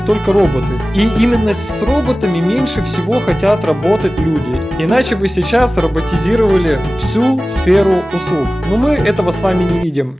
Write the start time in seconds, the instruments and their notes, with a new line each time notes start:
Already playing: upright bass A1, upright piano F#4 F#5 F#6
0.09 horn section F#4 A4, cowbell, high conga, low agogo, maracas
0.27 upright piano D4 D5 D6, horn section F#4 A4, high conga
0.44 upright bass A1, upright piano F#4 F#5 F#6, cowbell, high conga, low timbale, low agogo, maracas
0.62 upright piano A3 A4 A5, cowbell, high conga, maracas
0.80 horn section E4 G4, cowbell, high conga, low agogo, maracas
0.98 upright piano G3 A4 E5, horn section F#4 A4, cowbell, high conga, maracas
1.15 cowbell, high conga, low agogo, maracas
1.33 upright bass E2, upright piano A3 A4 A5, cowbell, high conga, low conga, low agogo, maracas
1.48 horn section B4, cowbell, high conga, maracas
1.53 horn section E4 A4
1.69 upright bass E2, upright piano E3 E4 E5, horn section A4 C#5, high conga, low agogo, maracas
1.87 upright bass D2, horn section C#4 F#4, cowbell, high conga, low agogo, maracas
2.04 upright piano A3 A4 A5, horn section C#4 E4, cowbell, high conga, maracas
2.22 upright piano F#3 F#4 F#5, horn section D4 F#4, cowbell, maracas
2.40 horn section D4 F#4, high conga, low agogo
2.58 upright piano D4 D5 D6, cowbell, high conga, low agogo, maracas
2.75 upright bass A1, upright piano F#4 F#5 F#6, high conga, maracas
2.93 horn section F#4 A4, cowbell, high conga, low agogo, maracas
3.11 upright piano D4 D5 D6, horn section F#4 A4, high conga, maracas
3.28 upright bass A1, upright piano F#4 F#5 F#6, cowbell, high conga, low agogo, maracas
3.47 upright piano A3 A4 A5, cowbell, maracas
3.64 horn section E4 G4, cowbell, high conga, low agogo, maracas
3.82 upright piano G3 A4 E5, horn section F#4 A4, cowbell, high conga
4.00 cowbell, high conga, low agogo, maracas
4.18 upright bass E2, upright piano A3 A4 A5, cowbell, high conga, low conga, high timbale, low agogo, maracas
4.36 horn section E4 A4, cowbell, high conga, low conga, high timbale, maracas
4.53 upright bass E2, upright piano E3 E4 E5, horn section A4 C#5, high conga, low agogo
4.71 upright bass D2, horn section C#4 F#4, cowbell, high conga, low agogo, maracas
4.89 upright piano A3 A4 A5, horn section C#4 E4, cowbell, low timbale, maracas
5.06 upright piano F#3 F#4 F#5, horn section D4 F#4, cowbell, high conga, maracas
5.24 high conga, low agogo, maracas
5.42 upright piano D4 D5 D6, cowbell, high conga, low agogo, maracas
5.60 upright bass A1, upright piano F#4 F#5 F#6, maracas
5.77 horn section F#4 A4, cowbell, high conga, low agogo, maracas
5.96 upright piano D4 D5 D6, horn section F#4 A4, high conga
6.13 upright bass A1, upright piano F#4 F#5 F#6, cowbell, high conga, low timbale, low agogo, maracas
6.31 upright piano A3 A4 A5, cowbell, maracas
6.48 horn section E4 G4, cowbell, high conga, low agogo, maracas
6.67 upright piano G3 A4 E5, horn section F#4 A4, cowbell, high conga
6.84 cowbell, high conga, low agogo, maracas
7.02 upright bass A2, upright piano A3 A4 A5, cowbell, high conga, low conga, low agogo, maracas
7.20 horn section E4 A4, cowbell, maracas
7.38 upright piano E3 E4 E5, horn section A4 C#5, high conga, low agogo
7.55 upright bass D2, horn section C#4 F#4, cowbell, high conga, low agogo, maracas
7.74 upright piano A3 A4 A5, horn section A3 E4, cowbell, high conga, maracas
7.91 upright piano F#3 F#4 F#5, cowbell, maracas
8.09 horn section D4 F#4, high conga, low agogo, maracas
8.27 upright piano D4 D5 D6, cowbell, high conga, low agogo, maracas
8.44 upright bass A1, upright piano F#4 F#5 F#6, high conga, maracas
8.63 horn section D4 F#4, cowbell, high conga, low agogo, maracas
8.81 upright piano D4 D5 D6, horn section F#4 A4, high conga, maracas
8.98 upright bass A1, upright piano F#4 F#5 F#6, horn section F#4 A4, cowbell, high conga, low timbale, low agogo, maracas
9.16 upright piano A3 A4 A5, horn section E4 A4, cowbell, maracas
9.34 cowbell, high conga, low agogo, maracas
9.52 upright piano G3 G4 G5, cowbell, high conga
9.69 cowbell, high conga, low agogo, maracas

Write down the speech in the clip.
только роботы. И именно с роботами меньше всего хотят работать люди. Иначе бы сейчас роботизировали всю сферу услуг. Но мы этого с вами не видим.